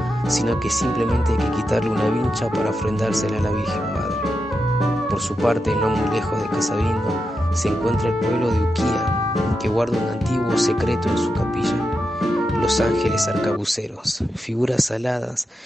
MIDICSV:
0, 0, Header, 1, 5, 480
1, 0, Start_track
1, 0, Tempo, 569801
1, 928, Time_signature, 2, 2, 24, 8
1, 11431, End_track
2, 0, Start_track
2, 0, Title_t, "Cornet"
2, 0, Program_c, 0, 56
2, 0, Note_on_c, 0, 66, 85
2, 86, Note_on_c, 0, 68, 79
2, 98, Note_off_c, 0, 66, 0
2, 207, Note_off_c, 0, 68, 0
2, 215, Note_on_c, 0, 69, 69
2, 325, Note_on_c, 0, 71, 81
2, 338, Note_off_c, 0, 69, 0
2, 427, Note_on_c, 0, 73, 98
2, 439, Note_off_c, 0, 71, 0
2, 913, Note_on_c, 0, 71, 104
2, 926, Note_off_c, 0, 73, 0
2, 943, Note_on_c, 0, 69, 80
2, 955, Note_off_c, 0, 71, 0
2, 987, Note_on_c, 0, 71, 100
2, 1000, Note_off_c, 0, 69, 0
2, 1048, Note_on_c, 0, 69, 74
2, 1061, Note_off_c, 0, 71, 0
2, 1172, Note_on_c, 0, 68, 75
2, 1185, Note_off_c, 0, 69, 0
2, 1285, Note_on_c, 0, 66, 81
2, 1298, Note_off_c, 0, 68, 0
2, 1407, Note_on_c, 0, 69, 82
2, 1420, Note_off_c, 0, 66, 0
2, 1520, Note_on_c, 0, 68, 84
2, 1532, Note_off_c, 0, 69, 0
2, 1647, Note_on_c, 0, 66, 97
2, 1660, Note_off_c, 0, 68, 0
2, 1762, Note_on_c, 0, 69, 79
2, 1775, Note_off_c, 0, 66, 0
2, 1877, Note_on_c, 0, 66, 88
2, 1890, Note_off_c, 0, 69, 0
2, 2006, Note_on_c, 0, 68, 76
2, 2019, Note_off_c, 0, 66, 0
2, 2120, Note_on_c, 0, 69, 89
2, 2133, Note_off_c, 0, 68, 0
2, 2244, Note_on_c, 0, 71, 79
2, 2257, Note_off_c, 0, 69, 0
2, 2357, Note_off_c, 0, 71, 0
2, 2362, Note_on_c, 0, 73, 81
2, 2843, Note_on_c, 0, 71, 94
2, 2855, Note_off_c, 0, 73, 0
2, 2972, Note_on_c, 0, 73, 87
2, 2985, Note_off_c, 0, 71, 0
2, 3081, Note_on_c, 0, 74, 82
2, 3093, Note_off_c, 0, 73, 0
2, 3206, Note_off_c, 0, 74, 0
2, 3215, Note_on_c, 0, 76, 88
2, 3325, Note_on_c, 0, 74, 94
2, 3338, Note_off_c, 0, 76, 0
2, 3561, Note_on_c, 0, 73, 104
2, 3574, Note_off_c, 0, 74, 0
2, 3801, Note_on_c, 0, 71, 97
2, 3814, Note_off_c, 0, 73, 0
2, 4051, Note_on_c, 0, 74, 87
2, 4064, Note_off_c, 0, 71, 0
2, 4167, Note_off_c, 0, 74, 0
2, 4172, Note_on_c, 0, 73, 82
2, 4507, Note_off_c, 0, 73, 0
2, 4776, Note_on_c, 0, 71, 121
2, 4901, Note_on_c, 0, 69, 97
2, 4913, Note_off_c, 0, 71, 0
2, 5013, Note_on_c, 0, 68, 94
2, 5025, Note_off_c, 0, 69, 0
2, 5146, Note_on_c, 0, 66, 85
2, 5159, Note_off_c, 0, 68, 0
2, 5263, Note_on_c, 0, 69, 90
2, 5275, Note_off_c, 0, 66, 0
2, 5385, Note_on_c, 0, 68, 81
2, 5398, Note_off_c, 0, 69, 0
2, 5510, Note_on_c, 0, 66, 97
2, 5523, Note_off_c, 0, 68, 0
2, 5622, Note_off_c, 0, 66, 0
2, 5626, Note_on_c, 0, 68, 84
2, 5752, Note_on_c, 0, 69, 94
2, 5765, Note_off_c, 0, 68, 0
2, 5872, Note_on_c, 0, 71, 83
2, 5885, Note_off_c, 0, 69, 0
2, 6005, Note_on_c, 0, 69, 83
2, 6018, Note_off_c, 0, 71, 0
2, 6122, Note_on_c, 0, 68, 74
2, 6134, Note_off_c, 0, 69, 0
2, 6148, Note_off_c, 0, 68, 0
2, 6153, Note_on_c, 0, 76, 70
2, 6211, Note_on_c, 0, 74, 88
2, 6224, Note_off_c, 0, 76, 0
2, 6572, Note_off_c, 0, 74, 0
2, 6577, Note_on_c, 0, 70, 91
2, 6688, Note_on_c, 0, 69, 116
2, 6701, Note_off_c, 0, 70, 0
2, 6931, Note_off_c, 0, 69, 0
2, 6937, Note_on_c, 0, 69, 79
2, 7011, Note_on_c, 0, 70, 78
2, 7023, Note_off_c, 0, 69, 0
2, 7078, Note_on_c, 0, 69, 74
2, 7091, Note_off_c, 0, 70, 0
2, 7139, Note_on_c, 0, 70, 84
2, 7152, Note_off_c, 0, 69, 0
2, 7187, Note_on_c, 0, 69, 94
2, 7200, Note_off_c, 0, 70, 0
2, 7355, Note_off_c, 0, 69, 0
2, 7360, Note_on_c, 0, 69, 59
2, 7397, Note_on_c, 0, 67, 116
2, 7409, Note_off_c, 0, 69, 0
2, 7868, Note_off_c, 0, 67, 0
2, 7873, Note_on_c, 0, 65, 79
2, 7996, Note_on_c, 0, 64, 70
2, 8009, Note_off_c, 0, 65, 0
2, 8363, Note_off_c, 0, 64, 0
2, 8622, Note_on_c, 0, 65, 91
2, 8868, Note_on_c, 0, 67, 88
2, 8881, Note_off_c, 0, 65, 0
2, 9099, Note_off_c, 0, 67, 0
2, 9109, Note_on_c, 0, 69, 78
2, 9434, Note_off_c, 0, 69, 0
2, 9470, Note_on_c, 0, 70, 81
2, 9584, Note_on_c, 0, 67, 103
2, 9597, Note_off_c, 0, 70, 0
2, 9942, Note_on_c, 0, 69, 82
2, 9955, Note_off_c, 0, 67, 0
2, 10080, Note_on_c, 0, 74, 99
2, 10093, Note_off_c, 0, 69, 0
2, 10419, Note_on_c, 0, 70, 90
2, 10432, Note_off_c, 0, 74, 0
2, 10531, Note_off_c, 0, 70, 0
2, 10536, Note_on_c, 0, 69, 105
2, 10754, Note_off_c, 0, 69, 0
2, 10783, Note_on_c, 0, 69, 92
2, 10998, Note_off_c, 0, 69, 0
2, 11015, Note_on_c, 0, 76, 98
2, 11378, Note_on_c, 0, 74, 93
2, 11391, Note_off_c, 0, 76, 0
2, 11431, Note_off_c, 0, 74, 0
2, 11431, End_track
3, 0, Start_track
3, 0, Title_t, "Upright piano"
3, 0, Program_c, 1, 0
3, 207, Note_on_c, 1, 59, 56
3, 214, Note_on_c, 1, 62, 58
3, 214, Note_on_c, 1, 66, 61
3, 328, Note_off_c, 1, 59, 0
3, 331, Note_off_c, 1, 62, 0
3, 331, Note_off_c, 1, 66, 0
3, 684, Note_on_c, 1, 59, 60
3, 687, Note_on_c, 1, 62, 51
3, 695, Note_on_c, 1, 66, 72
3, 806, Note_off_c, 1, 59, 0
3, 808, Note_off_c, 1, 62, 0
3, 812, Note_off_c, 1, 66, 0
3, 1162, Note_on_c, 1, 57, 61
3, 1167, Note_on_c, 1, 62, 62
3, 1174, Note_on_c, 1, 66, 70
3, 1286, Note_off_c, 1, 57, 0
3, 1288, Note_off_c, 1, 62, 0
3, 1292, Note_off_c, 1, 66, 0
3, 1646, Note_on_c, 1, 57, 58
3, 1648, Note_on_c, 1, 62, 60
3, 1651, Note_on_c, 1, 68, 70
3, 1768, Note_off_c, 1, 57, 0
3, 1769, Note_off_c, 1, 62, 0
3, 1771, Note_off_c, 1, 68, 0
3, 2127, Note_on_c, 1, 57, 53
3, 2128, Note_on_c, 1, 61, 53
3, 2138, Note_on_c, 1, 64, 66
3, 2249, Note_off_c, 1, 57, 0
3, 2249, Note_off_c, 1, 61, 0
3, 2254, Note_off_c, 1, 64, 0
3, 2610, Note_on_c, 1, 57, 56
3, 2614, Note_on_c, 1, 61, 50
3, 2622, Note_on_c, 1, 64, 72
3, 2731, Note_off_c, 1, 57, 0
3, 2732, Note_off_c, 1, 61, 0
3, 2737, Note_off_c, 1, 64, 0
3, 3097, Note_on_c, 1, 57, 57
3, 3104, Note_on_c, 1, 61, 58
3, 3107, Note_on_c, 1, 66, 66
3, 3214, Note_off_c, 1, 57, 0
3, 3218, Note_off_c, 1, 61, 0
3, 3219, Note_off_c, 1, 66, 0
3, 3558, Note_on_c, 1, 57, 66
3, 3571, Note_on_c, 1, 61, 62
3, 3574, Note_on_c, 1, 68, 74
3, 3685, Note_off_c, 1, 57, 0
3, 3691, Note_off_c, 1, 61, 0
3, 3693, Note_off_c, 1, 68, 0
3, 4047, Note_on_c, 1, 59, 61
3, 4052, Note_on_c, 1, 62, 58
3, 4054, Note_on_c, 1, 66, 71
3, 4170, Note_off_c, 1, 59, 0
3, 4172, Note_off_c, 1, 62, 0
3, 4173, Note_off_c, 1, 66, 0
3, 4532, Note_on_c, 1, 59, 65
3, 4544, Note_on_c, 1, 62, 51
3, 4549, Note_on_c, 1, 69, 67
3, 4652, Note_off_c, 1, 59, 0
3, 4658, Note_off_c, 1, 62, 0
3, 4661, Note_off_c, 1, 69, 0
3, 5012, Note_on_c, 1, 57, 63
3, 5018, Note_on_c, 1, 62, 55
3, 5025, Note_on_c, 1, 66, 75
3, 5132, Note_off_c, 1, 57, 0
3, 5136, Note_off_c, 1, 62, 0
3, 5139, Note_off_c, 1, 66, 0
3, 5482, Note_on_c, 1, 57, 57
3, 5488, Note_on_c, 1, 62, 59
3, 5494, Note_on_c, 1, 66, 66
3, 5608, Note_off_c, 1, 57, 0
3, 5611, Note_off_c, 1, 62, 0
3, 5614, Note_off_c, 1, 66, 0
3, 5961, Note_on_c, 1, 57, 52
3, 5966, Note_on_c, 1, 61, 50
3, 5975, Note_on_c, 1, 66, 64
3, 6087, Note_off_c, 1, 57, 0
3, 6090, Note_off_c, 1, 61, 0
3, 6094, Note_off_c, 1, 66, 0
3, 6440, Note_on_c, 1, 56, 59
3, 6449, Note_on_c, 1, 59, 48
3, 6455, Note_on_c, 1, 64, 63
3, 6567, Note_off_c, 1, 56, 0
3, 6571, Note_off_c, 1, 59, 0
3, 6574, Note_off_c, 1, 64, 0
3, 6922, Note_on_c, 1, 57, 67
3, 6923, Note_on_c, 1, 61, 52
3, 6935, Note_on_c, 1, 64, 73
3, 7048, Note_off_c, 1, 57, 0
3, 7048, Note_off_c, 1, 61, 0
3, 7054, Note_off_c, 1, 64, 0
3, 7396, Note_on_c, 1, 57, 59
3, 7399, Note_on_c, 1, 61, 55
3, 7404, Note_on_c, 1, 64, 63
3, 7524, Note_off_c, 1, 57, 0
3, 7525, Note_off_c, 1, 61, 0
3, 7528, Note_off_c, 1, 64, 0
3, 7878, Note_on_c, 1, 57, 65
3, 7881, Note_on_c, 1, 61, 58
3, 7890, Note_on_c, 1, 67, 66
3, 8005, Note_off_c, 1, 57, 0
3, 8006, Note_off_c, 1, 61, 0
3, 8011, Note_off_c, 1, 67, 0
3, 8364, Note_on_c, 1, 57, 65
3, 8370, Note_on_c, 1, 61, 62
3, 8373, Note_on_c, 1, 67, 70
3, 8487, Note_off_c, 1, 57, 0
3, 8490, Note_off_c, 1, 61, 0
3, 8492, Note_off_c, 1, 67, 0
3, 8846, Note_on_c, 1, 58, 64
3, 8852, Note_on_c, 1, 62, 55
3, 8862, Note_on_c, 1, 65, 73
3, 8968, Note_off_c, 1, 58, 0
3, 8971, Note_off_c, 1, 62, 0
3, 8976, Note_off_c, 1, 65, 0
3, 9318, Note_on_c, 1, 58, 70
3, 9322, Note_on_c, 1, 62, 56
3, 9332, Note_on_c, 1, 65, 65
3, 9443, Note_off_c, 1, 58, 0
3, 9445, Note_off_c, 1, 62, 0
3, 9450, Note_off_c, 1, 65, 0
3, 9803, Note_on_c, 1, 58, 67
3, 9811, Note_on_c, 1, 62, 57
3, 9814, Note_on_c, 1, 67, 70
3, 9925, Note_off_c, 1, 58, 0
3, 9929, Note_off_c, 1, 62, 0
3, 9931, Note_off_c, 1, 67, 0
3, 10284, Note_on_c, 1, 58, 67
3, 10285, Note_on_c, 1, 62, 60
3, 10298, Note_on_c, 1, 65, 65
3, 10405, Note_off_c, 1, 58, 0
3, 10406, Note_off_c, 1, 62, 0
3, 10412, Note_off_c, 1, 65, 0
3, 10760, Note_on_c, 1, 56, 59
3, 10765, Note_on_c, 1, 61, 60
3, 10768, Note_on_c, 1, 65, 68
3, 10882, Note_off_c, 1, 56, 0
3, 10885, Note_off_c, 1, 61, 0
3, 10887, Note_off_c, 1, 65, 0
3, 11247, Note_on_c, 1, 56, 66
3, 11256, Note_on_c, 1, 61, 58
3, 11262, Note_on_c, 1, 65, 65
3, 11366, Note_off_c, 1, 56, 0
3, 11370, Note_off_c, 1, 61, 0
3, 11373, Note_off_c, 1, 65, 0
3, 11431, End_track
4, 0, Start_track
4, 0, Title_t, "Upright bass"
4, 0, Program_c, 2, 32
4, 0, Note_on_c, 2, 35, 84
4, 251, Note_off_c, 2, 35, 0
4, 443, Note_on_c, 2, 37, 86
4, 733, Note_off_c, 2, 37, 0
4, 922, Note_on_c, 2, 38, 99
4, 1212, Note_off_c, 2, 38, 0
4, 1405, Note_on_c, 2, 33, 83
4, 1694, Note_off_c, 2, 33, 0
4, 1891, Note_on_c, 2, 33, 102
4, 2179, Note_off_c, 2, 33, 0
4, 2370, Note_on_c, 2, 32, 89
4, 2658, Note_off_c, 2, 32, 0
4, 2854, Note_on_c, 2, 30, 92
4, 3141, Note_off_c, 2, 30, 0
4, 3332, Note_on_c, 2, 37, 85
4, 3621, Note_off_c, 2, 37, 0
4, 3809, Note_on_c, 2, 35, 97
4, 4098, Note_off_c, 2, 35, 0
4, 4287, Note_on_c, 2, 42, 92
4, 4577, Note_off_c, 2, 42, 0
4, 4774, Note_on_c, 2, 38, 98
4, 5062, Note_off_c, 2, 38, 0
4, 5249, Note_on_c, 2, 33, 80
4, 5539, Note_off_c, 2, 33, 0
4, 5729, Note_on_c, 2, 42, 100
4, 6018, Note_off_c, 2, 42, 0
4, 6209, Note_on_c, 2, 40, 77
4, 6354, Note_off_c, 2, 40, 0
4, 6454, Note_on_c, 2, 30, 69
4, 6562, Note_off_c, 2, 30, 0
4, 6571, Note_on_c, 2, 32, 72
4, 6680, Note_off_c, 2, 32, 0
4, 6687, Note_on_c, 2, 33, 95
4, 6977, Note_off_c, 2, 33, 0
4, 7167, Note_on_c, 2, 40, 80
4, 7457, Note_off_c, 2, 40, 0
4, 7646, Note_on_c, 2, 33, 97
4, 7935, Note_off_c, 2, 33, 0
4, 8124, Note_on_c, 2, 33, 78
4, 8414, Note_off_c, 2, 33, 0
4, 8604, Note_on_c, 2, 34, 103
4, 8893, Note_off_c, 2, 34, 0
4, 9083, Note_on_c, 2, 41, 91
4, 9373, Note_off_c, 2, 41, 0
4, 9565, Note_on_c, 2, 34, 104
4, 9853, Note_off_c, 2, 34, 0
4, 10044, Note_on_c, 2, 41, 85
4, 10332, Note_off_c, 2, 41, 0
4, 10524, Note_on_c, 2, 37, 110
4, 10812, Note_off_c, 2, 37, 0
4, 11003, Note_on_c, 2, 32, 77
4, 11291, Note_off_c, 2, 32, 0
4, 11431, End_track
5, 0, Start_track
5, 0, Title_t, "Drums"
5, 201, Note_on_c, 9, 38, 74
5, 285, Note_off_c, 9, 38, 0
5, 329, Note_on_c, 9, 38, 26
5, 413, Note_off_c, 9, 38, 0
5, 442, Note_on_c, 9, 36, 66
5, 526, Note_off_c, 9, 36, 0
5, 560, Note_on_c, 9, 38, 56
5, 644, Note_off_c, 9, 38, 0
5, 684, Note_on_c, 9, 38, 81
5, 768, Note_off_c, 9, 38, 0
5, 921, Note_on_c, 9, 38, 25
5, 922, Note_on_c, 9, 36, 85
5, 1005, Note_off_c, 9, 38, 0
5, 1006, Note_off_c, 9, 36, 0
5, 1162, Note_on_c, 9, 38, 85
5, 1247, Note_off_c, 9, 38, 0
5, 1284, Note_on_c, 9, 38, 23
5, 1368, Note_off_c, 9, 38, 0
5, 1405, Note_on_c, 9, 36, 57
5, 1489, Note_off_c, 9, 36, 0
5, 1532, Note_on_c, 9, 38, 56
5, 1616, Note_off_c, 9, 38, 0
5, 1651, Note_on_c, 9, 38, 84
5, 1735, Note_off_c, 9, 38, 0
5, 1888, Note_on_c, 9, 36, 88
5, 1972, Note_off_c, 9, 36, 0
5, 2009, Note_on_c, 9, 38, 21
5, 2093, Note_off_c, 9, 38, 0
5, 2134, Note_on_c, 9, 38, 79
5, 2219, Note_off_c, 9, 38, 0
5, 2371, Note_on_c, 9, 36, 52
5, 2455, Note_off_c, 9, 36, 0
5, 2490, Note_on_c, 9, 38, 53
5, 2574, Note_off_c, 9, 38, 0
5, 2615, Note_on_c, 9, 38, 88
5, 2700, Note_off_c, 9, 38, 0
5, 2853, Note_on_c, 9, 36, 75
5, 2856, Note_on_c, 9, 38, 28
5, 2937, Note_off_c, 9, 36, 0
5, 2940, Note_off_c, 9, 38, 0
5, 2977, Note_on_c, 9, 38, 22
5, 3061, Note_off_c, 9, 38, 0
5, 3097, Note_on_c, 9, 38, 75
5, 3181, Note_off_c, 9, 38, 0
5, 3331, Note_on_c, 9, 36, 60
5, 3415, Note_off_c, 9, 36, 0
5, 3449, Note_on_c, 9, 38, 56
5, 3534, Note_off_c, 9, 38, 0
5, 3576, Note_on_c, 9, 38, 81
5, 3661, Note_off_c, 9, 38, 0
5, 3811, Note_on_c, 9, 36, 86
5, 3895, Note_off_c, 9, 36, 0
5, 3930, Note_on_c, 9, 38, 21
5, 4014, Note_off_c, 9, 38, 0
5, 4047, Note_on_c, 9, 38, 75
5, 4131, Note_off_c, 9, 38, 0
5, 4170, Note_on_c, 9, 38, 24
5, 4254, Note_off_c, 9, 38, 0
5, 4287, Note_on_c, 9, 38, 23
5, 4289, Note_on_c, 9, 36, 57
5, 4371, Note_off_c, 9, 38, 0
5, 4373, Note_off_c, 9, 36, 0
5, 4414, Note_on_c, 9, 38, 54
5, 4499, Note_off_c, 9, 38, 0
5, 4534, Note_on_c, 9, 38, 79
5, 4618, Note_off_c, 9, 38, 0
5, 4771, Note_on_c, 9, 36, 84
5, 4855, Note_off_c, 9, 36, 0
5, 5007, Note_on_c, 9, 38, 75
5, 5091, Note_off_c, 9, 38, 0
5, 5134, Note_on_c, 9, 38, 26
5, 5219, Note_off_c, 9, 38, 0
5, 5251, Note_on_c, 9, 36, 58
5, 5335, Note_off_c, 9, 36, 0
5, 5375, Note_on_c, 9, 38, 58
5, 5460, Note_off_c, 9, 38, 0
5, 5491, Note_on_c, 9, 38, 73
5, 5575, Note_off_c, 9, 38, 0
5, 5731, Note_on_c, 9, 36, 87
5, 5815, Note_off_c, 9, 36, 0
5, 5855, Note_on_c, 9, 38, 23
5, 5939, Note_off_c, 9, 38, 0
5, 5968, Note_on_c, 9, 38, 77
5, 6052, Note_off_c, 9, 38, 0
5, 6209, Note_on_c, 9, 36, 54
5, 6294, Note_off_c, 9, 36, 0
5, 6327, Note_on_c, 9, 38, 52
5, 6411, Note_off_c, 9, 38, 0
5, 6443, Note_on_c, 9, 38, 88
5, 6527, Note_off_c, 9, 38, 0
5, 6687, Note_on_c, 9, 36, 92
5, 6771, Note_off_c, 9, 36, 0
5, 6919, Note_on_c, 9, 38, 73
5, 7004, Note_off_c, 9, 38, 0
5, 7163, Note_on_c, 9, 38, 61
5, 7166, Note_on_c, 9, 36, 53
5, 7247, Note_off_c, 9, 38, 0
5, 7250, Note_off_c, 9, 36, 0
5, 7398, Note_on_c, 9, 38, 93
5, 7483, Note_off_c, 9, 38, 0
5, 7643, Note_on_c, 9, 36, 96
5, 7728, Note_off_c, 9, 36, 0
5, 7878, Note_on_c, 9, 38, 74
5, 7962, Note_off_c, 9, 38, 0
5, 8122, Note_on_c, 9, 38, 56
5, 8124, Note_on_c, 9, 36, 59
5, 8206, Note_off_c, 9, 38, 0
5, 8208, Note_off_c, 9, 36, 0
5, 8359, Note_on_c, 9, 38, 95
5, 8444, Note_off_c, 9, 38, 0
5, 8598, Note_on_c, 9, 38, 26
5, 8603, Note_on_c, 9, 36, 91
5, 8683, Note_off_c, 9, 38, 0
5, 8687, Note_off_c, 9, 36, 0
5, 8835, Note_on_c, 9, 38, 77
5, 8919, Note_off_c, 9, 38, 0
5, 9077, Note_on_c, 9, 38, 57
5, 9081, Note_on_c, 9, 36, 68
5, 9161, Note_off_c, 9, 38, 0
5, 9165, Note_off_c, 9, 36, 0
5, 9198, Note_on_c, 9, 38, 23
5, 9282, Note_off_c, 9, 38, 0
5, 9319, Note_on_c, 9, 38, 89
5, 9403, Note_off_c, 9, 38, 0
5, 9438, Note_on_c, 9, 38, 27
5, 9522, Note_off_c, 9, 38, 0
5, 9564, Note_on_c, 9, 36, 83
5, 9648, Note_off_c, 9, 36, 0
5, 9803, Note_on_c, 9, 38, 83
5, 9887, Note_off_c, 9, 38, 0
5, 9929, Note_on_c, 9, 38, 23
5, 10014, Note_off_c, 9, 38, 0
5, 10045, Note_on_c, 9, 36, 55
5, 10130, Note_off_c, 9, 36, 0
5, 10287, Note_on_c, 9, 38, 83
5, 10372, Note_off_c, 9, 38, 0
5, 10524, Note_on_c, 9, 36, 81
5, 10609, Note_off_c, 9, 36, 0
5, 10765, Note_on_c, 9, 38, 91
5, 10849, Note_off_c, 9, 38, 0
5, 10888, Note_on_c, 9, 38, 28
5, 10973, Note_off_c, 9, 38, 0
5, 11003, Note_on_c, 9, 36, 64
5, 11010, Note_on_c, 9, 38, 50
5, 11087, Note_off_c, 9, 36, 0
5, 11094, Note_off_c, 9, 38, 0
5, 11243, Note_on_c, 9, 38, 86
5, 11327, Note_off_c, 9, 38, 0
5, 11431, End_track
0, 0, End_of_file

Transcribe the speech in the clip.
sino que simplemente hay que quitarle una vincha para ofrendársela a la Virgen Madre. Por su parte, no muy lejos de Casabindo, se encuentra el pueblo de Uquía, que guarda un antiguo secreto en su capilla. Los ángeles arcabuceros, figuras aladas,